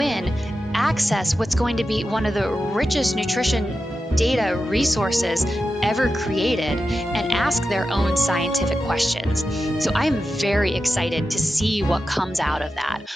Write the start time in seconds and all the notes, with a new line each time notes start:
Already playing: B2 D#3 A#3 G#4 C#5 D#5 G#5
0.02 G#1 G#2 D#4
0.10 G#2
0.17 G#2
0.24 G#1 G#2 G#3 B4, taiko
0.32 G#2
0.40 G#2
0.47 G#1 G#2 G#4
0.55 G#2
0.61 G#2
0.68 G#1 G#2 D#4
0.76 G#2
0.83 G#2
0.89 G#1 G#2 B4, taiko low-mid
0.99 G#2
1.06 G#2
1.11 G#2, taiko mid
1.22 G#2
1.29 G#1 G#2, taiko low
1.33 G#2 D#4
1.43 G#2
1.52 C#2 C#3 G#3 C#4 G#4 C#5, taiko
1.74 C#2 C#4, taiko low-mid
1.96 C#2 E4, taiko low-mid
2.17 C#2 G#3, taiko
2.38 C#2 G#3 C#4 G#4 G#5, taiko low-mid
2.60 C#2 E4
2.80 C#2 F#3 G#3 F#4 F#5, taiko
3.03 C#2 C#4, taiko low-mid
3.24 C#2 E4, taiko low-mid
3.45 C#2 G#3, taiko
3.67 C#2 E3 C#4 E4 E5, taiko low-mid
3.89 C#2 E4
4.10 D#2 D#3 F#3 D#4 D#5, taiko
4.32 D#2 A#3, taiko low-mid
4.53 D#2 D#4, taiko low-mid
4.74 D#2 F#3, taiko
4.95 D#2 A#3 F#4 A#4 A#5, taiko low-mid
5.17 D#2 D#4
5.39 D#2 F#3 G#3 G#4 G#5, taiko
5.60 D#2 A#3, taiko low-mid
5.82 D#2 D#4, taiko low-mid
6.03 D#2 F#3, taiko
6.24 D#2 D#3 A#3 D#4 D#5, taiko low-mid
6.46 D#2 D#4
6.68 A#1 A#2 F3 F4 F5, taiko
6.90 A#1 A#2 A#3, taiko low-mid
7.10 A#1 A#2 C#4, taiko low-mid
7.32 A#1 A#2 F3, taiko
7.52 A#1 A#2 A#3 A#4 A#5, taiko low-mid
7.74 A#1 A#2 C#4
7.96 A#1 A#2 F3 C#4 C#5 C#6, taiko
8.18 A#1 A#2 A#3, taiko low-mid
8.39 A#1 A#2 C#4, taiko low-mid
8.60 A#1 A#2 F3, taiko
8.82 A#1 A#2 A#3 A#4 A#5, taiko low-mid
9.03 A#1 A#2 C#4
9.24 G#1 G#2 D#3 D#4 G#4 D#5, taiko
9.46 G#1 G#2 G#3, taiko low-mid
9.67 G#1 G#2 B3, taiko low-mid
9.88 G#1 G#2 D#3, taiko
10.09 G#1 G#2 C#3 G#3 C#4 C#5, taiko low-mid
10.31 G#1 G#2 B3
10.52 G#1 G#2 B2 D#3 B3 B4, taiko
10.74 G#1 G#2 G#3, taiko low-mid
10.96 G#1 G#2 B3, taiko low-mid
11.17 G#1 G#2 D#3, taiko mid
11.38 G#1 G#2 G#3, taiko mid
11.60 G#1 G#2 B3, taiko low
11.81 C#2 E3 C#4 G#4 C#5, taiko
12.02 C#2 E3 C#4 E4
12.24 C#2 E3 C#4 E5
12.45 C#2 E3 C#4 G#4, taiko
12.68 D#5
12.88 C#2 E3 C#4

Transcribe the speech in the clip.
in, access what's going to be one of the richest nutrition data resources ever created and ask their own scientific questions. So I'm very excited to see what comes out of that.